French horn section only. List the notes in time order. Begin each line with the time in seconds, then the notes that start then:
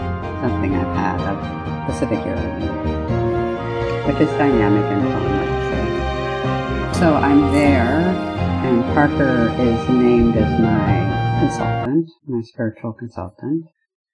0.00 F4
0.21 D#4
0.70 C4
1.19 A#3
1.64 A#3
2.63 D#4
3.09 F4
3.56 A#4
4.04 G#4
5.01 G4
5.74 F4
5.99 G4
6.44 G4
6.68 F4
6.82 D#4
6.96 G4
7.65 F4
7.90 D#4
8.37 C4
8.87 D#4
10.86 C#4 F4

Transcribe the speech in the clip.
something I've had of Pacific Yearly Meeting, which is dynamic in its own way. So, so I'm there, and Parker is named as my consultant, my spiritual consultant,